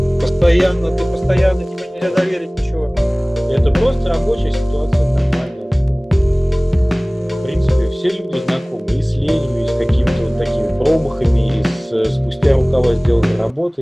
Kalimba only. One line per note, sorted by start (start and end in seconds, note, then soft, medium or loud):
0.00 0.16 G4 medium
0.19 0.55 A4 medium
0.60 0.95 G4 medium
0.99 1.34 A4 medium
1.38 1.97 C5 medium
2.01 2.16 C5 medium
2.97 3.32 D5 medium
3.36 3.75 A#4 medium
3.76 4.11 C5 medium
4.16 4.51 D5 medium
4.54 4.89 C5 medium
4.94 5.29 D5 medium
6.12 6.47 G4 medium
6.52 6.87 A4 medium
6.91 7.30 G4 medium
7.31 7.66 A4 medium
7.71 8.28 C5 medium
8.33 8.47 C5 medium
9.29 9.63 D5 medium
9.68 10.07 A#4 medium
10.08 10.42 C5 medium
10.47 10.82 D5 medium
10.86 11.25 C5 medium
11.25 11.84 A#4 medium
12.43 12.79 G4 medium
12.83 13.18 A4 medium
13.23 13.50 G4 medium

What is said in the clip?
Постоянно, ты постоянно, тебе нельзя доверить ничего. Это просто рабочая ситуация, нормальная, ну, в принципе, все люди знакомы и с ленью, и с какими-то вот такими промахами, и с э, спустя рукава сделанной работы.